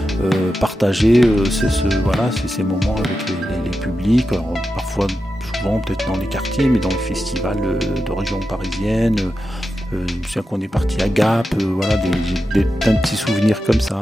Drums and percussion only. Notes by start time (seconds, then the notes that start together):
0.09 closed hi-hat
0.32 snare
0.55 closed hi-hat
0.70 closed hi-hat
1.00 kick, closed hi-hat
1.15 closed hi-hat
1.23 snare
1.38 closed hi-hat
1.45 closed hi-hat
1.60 claves
1.68 kick
1.91 closed hi-hat, claves
2.06 kick
2.14 snare
2.36 kick, closed hi-hat
2.51 closed hi-hat
2.82 kick, closed hi-hat
2.97 closed hi-hat
3.05 snare
3.19 closed hi-hat
3.27 closed hi-hat
3.42 claves
3.73 closed hi-hat
4.18 closed hi-hat
4.33 closed hi-hat
4.64 closed hi-hat
4.79 closed hi-hat
5.01 closed hi-hat
5.09 closed hi-hat
5.54 closed hi-hat
6.00 closed hi-hat
6.14 closed hi-hat
6.45 closed hi-hat
6.60 closed hi-hat
6.83 closed hi-hat
6.90 closed hi-hat
7.36 closed hi-hat
7.81 closed hi-hat
7.96 closed hi-hat
8.27 closed hi-hat
8.42 closed hi-hat
8.64 closed hi-hat
8.72 closed hi-hat
9.18 closed hi-hat
9.63 closed hi-hat
9.78 closed hi-hat
10.08 closed hi-hat
10.23 closed hi-hat
10.77 kick
10.99 closed hi-hat
11.22 snare
11.45 closed hi-hat
11.60 closed hi-hat
11.90 kick, closed hi-hat
12.05 closed hi-hat
12.13 snare
12.28 closed hi-hat
12.36 closed hi-hat
12.51 claves
12.58 kick
12.81 closed hi-hat, claves
12.96 kick
13.04 snare
13.27 closed hi-hat
13.42 closed hi-hat
13.72 kick, closed hi-hat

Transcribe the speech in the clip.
partager ce, voilà ces, ces moments avec les, les, publics, parfois souvent peut-être dans les quartiers, mais dans les festivals de région parisienne. je me souviens qu'on est parti à Gap, voilà, des, des, plein de petits souvenirs comme ça.